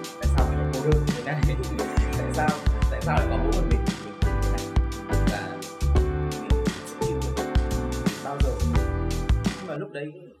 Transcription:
0.00 0.36 E4 medium
0.00 0.36 B4 medium
0.00 0.36 G5 medium
0.00 3.13 D6 medium
0.04 closed hi-hat medium
0.22 0.35 C#2 loud
0.22 closed hi-hat medium
0.37 0.66 D2 loud
0.37 1.67 D3 medium
0.37 1.67 A3 medium
0.37 1.68 C4 medium
0.37 3.14 F#4 medium
0.37 1.68 F#4 loud
0.37 3.14 C5 medium
0.37 3.14 A5 medium
0.37 kick loud
0.37 closed hi-hat medium
0.73 closed hi-hat medium
0.92 kick loud
0.92 closed hi-hat soft
1.07 snare loud
1.07 closed hi-hat medium
1.43 1.71 C2 loud
1.43 kick loud
1.43 closed hi-hat medium
1.63 closed hi-hat medium
1.78 2.91 D3 medium
1.78 2.91 A3 medium
1.78 2.92 C4 medium
1.78 2.92 F#4 loud
1.78 closed hi-hat loud
1.97 kick loud
1.97 snare soft
1.97 closed hi-hat soft
2.13 2.41 B1 loud
2.13 closed hi-hat medium
2.34 closed hi-hat medium
2.48 snare loud
2.48 closed hi-hat loud
2.66 kick medium
2.66 closed hi-hat soft
2.82 kick loud
2.82 closed hi-hat medium
3.01 3.14 D#2 medium
3.01 closed hi-hat medium
3.15 3.61 E1 loud
3.15 3.98 E3 medium
3.15 3.98 B3 medium
3.15 3.99 D4 medium
3.15 3.68 E4 loud
3.15 5.94 E4 medium
3.15 3.99 G4 loud
3.15 5.94 B4 medium
3.15 5.94 G5 medium
3.15 9.76 D6 medium
3.15 kick loud
3.15 closed hi-hat medium
3.52 closed hi-hat medium
3.71 3.84 A1 medium
3.71 3.86 G4 medium
3.71 kick loud
3.71 closed hi-hat soft
3.86 snare loud
3.86 closed hi-hat medium
4.22 4.50 G1 medium
4.22 5.04 E3 medium
4.22 5.04 B3 medium
4.22 5.04 D4 medium
4.22 5.05 G4 loud
4.22 4.40 B4 medium
4.22 kick loud
4.22 closed hi-hat medium
4.42 closed hi-hat medium
4.58 closed hi-hat loud
4.76 kick loud
4.92 closed hi-hat medium
5.09 5.24 G1 medium
5.09 5.57 E3 medium
5.09 5.57 B3 medium
5.09 5.57 D4 medium
5.09 5.58 G4 loud
5.13 closed hi-hat medium
5.26 5.58 G4 medium
5.26 snare loud
5.26 closed hi-hat loud
5.62 closed hi-hat medium
5.81 5.94 C#2 loud
5.81 closed hi-hat medium
5.95 6.24 D2 loud
5.95 7.25 D3 medium
5.95 7.26 A3 medium
5.95 7.26 C4 medium
5.95 6.47 F#4 loud
5.95 8.73 F#4 medium
5.95 7.27 F#4 loud
5.95 8.73 C5 medium
5.95 8.73 A5 medium
5.95 kick loud
5.95 closed hi-hat medium
6.32 closed hi-hat medium
6.50 6.65 A4 medium
6.50 kick loud
6.50 closed hi-hat soft
6.65 snare loud
6.65 closed hi-hat medium
6.87 closed hi-hat soft
7.01 7.29 C2 loud
7.01 7.18 A4 loud
7.01 closed hi-hat medium
7.22 closed hi-hat medium
7.36 8.49 D3 medium
7.36 8.50 A3 medium
7.36 8.50 C4 medium
7.36 8.50 F#4 loud
7.36 closed hi-hat loud
7.55 kick loud
7.55 snare soft
7.71 7.99 B1 loud
7.71 closed hi-hat medium
7.92 closed hi-hat medium
8.06 snare loud
8.06 closed hi-hat loud
8.40 kick medium
8.40 closed hi-hat medium
8.60 8.72 D#2 medium
8.60 closed hi-hat soft
8.73 9.19 E1 loud
8.73 9.56 E3 medium
8.73 9.56 B3 medium
8.73 9.57 D4 medium
8.73 9.76 E4 medium
8.73 9.57 G4 loud
8.73 kick loud
8.73 closed hi-hat medium
9.11 closed hi-hat medium
9.29 9.42 A1 medium
9.29 kick loud
9.29 closed hi-hat soft
9.45 snare loud
9.45 closed hi-hat medium

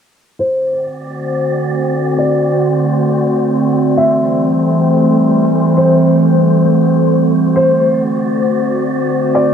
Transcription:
0.39 3.94 D3 medium
0.39 9.53 A3 medium
0.39 9.53 C4 medium
0.39 3.94 C4 medium
0.39 3.94 F#4 medium
0.39 0.81 C5 loud
0.39 2.17 C5 medium
0.39 2.17 D5 medium
2.18 7.51 C5 medium
2.18 2.60 D5 loud
2.18 3.96 D5 medium
3.97 7.52 E3 medium
3.97 7.52 G3 medium
3.97 7.52 A3 medium
3.97 5.75 G4 medium
3.97 9.53 C5 medium
3.97 4.40 E5 loud
5.77 9.53 F#4 medium
5.77 6.19 C5 loud
7.55 9.53 D3 medium
7.55 9.53 C4 medium
7.55 9.53 F#4 medium
7.55 7.98 C5 loud
7.55 9.33 D5 medium
9.34 9.53 C5 medium
9.34 9.53 D5 medium

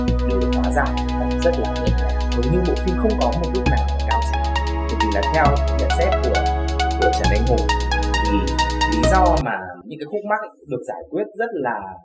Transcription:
0.00 3.62 B3 medium
0.00 3.62 B4 medium
0.00 3.62 D#5 medium
0.08 1.85 B1 medium
0.08 3.63 G#5 medium
0.08 closed hi-hat medium
0.19 closed hi-hat soft
0.30 closed hi-hat soft
0.41 closed hi-hat soft
0.53 closed hi-hat medium
0.64 closed hi-hat soft
0.86 closed hi-hat soft
0.97 closed hi-hat medium
1.09 closed hi-hat soft
1.31 closed hi-hat soft
1.42 closed hi-hat medium
1.53 closed hi-hat soft
1.65 closed hi-hat soft
1.76 closed hi-hat medium
1.87 3.64 B1 medium
1.87 closed hi-hat medium
1.98 closed hi-hat soft
2.09 closed hi-hat soft
2.21 closed hi-hat soft
2.32 closed hi-hat medium
2.43 closed hi-hat soft
2.65 closed hi-hat soft
2.76 closed hi-hat medium
2.88 closed hi-hat soft
3.10 closed hi-hat soft
3.21 closed hi-hat medium
3.32 closed hi-hat soft
3.44 closed hi-hat soft
3.55 closed hi-hat medium
3.66 5.43 C#2 medium
3.66 7.21 E4 medium
3.66 8.99 G#4 medium
3.66 7.21 C#5 medium
3.66 4.05 G#5 loud
3.66 closed hi-hat medium
3.77 closed hi-hat soft
3.88 closed hi-hat soft
4.00 closed hi-hat soft
4.11 4.30 A#5 medium
4.11 closed hi-hat medium
4.22 closed hi-hat soft
4.33 4.53 G#5 medium
4.44 closed hi-hat soft
4.56 4.94 A#5 medium
4.56 closed hi-hat medium
4.67 closed hi-hat soft
4.89 closed hi-hat soft
5.00 5.20 A#5 medium
5.00 closed hi-hat medium
5.12 closed hi-hat soft
5.23 5.42 A#5 medium
5.23 closed hi-hat soft
5.34 closed hi-hat medium
5.45 7.22 C#2 medium
5.45 5.84 E5 loud
5.45 5.84 E5 medium
5.45 closed hi-hat medium
5.56 closed hi-hat soft
5.68 closed hi-hat soft
5.79 closed hi-hat medium
5.90 6.09 F#5 medium
5.90 closed hi-hat medium
6.01 closed hi-hat soft
6.12 6.32 E5 medium
6.24 closed hi-hat soft
6.35 6.73 F#5 medium
6.35 closed hi-hat medium
6.46 closed hi-hat soft
6.68 closed hi-hat soft
6.80 6.99 F#5 medium
6.80 closed hi-hat medium
6.91 closed hi-hat soft
7.02 7.21 F#5 medium
7.02 closed hi-hat soft
7.13 closed hi-hat medium
7.24 9.01 B1 medium
7.24 9.41 D#4 medium
7.24 9.41 B4 medium
7.24 7.63 G#5 loud
7.24 closed hi-hat medium
7.35 closed hi-hat soft
7.47 closed hi-hat soft
7.58 closed hi-hat medium
7.69 7.88 A#5 medium
7.69 7.89 A#5 medium
7.69 closed hi-hat medium
7.80 closed hi-hat medium
7.92 8.11 G#5 medium
8.03 closed hi-hat medium
8.14 8.52 A#5 medium
8.14 closed hi-hat medium
8.25 closed hi-hat medium
8.47 closed hi-hat medium
8.59 8.78 A#5 medium
8.59 closed hi-hat medium
8.70 closed hi-hat medium
8.81 9.00 A#5 medium
8.81 closed hi-hat soft
8.92 closed hi-hat medium
9.03 9.41 B1 medium
9.03 9.41 F#4 medium
9.03 9.41 D#5 loud
9.03 9.41 D#5 medium
9.03 closed hi-hat medium
9.15 closed hi-hat medium
9.26 closed hi-hat soft
9.37 closed hi-hat medium

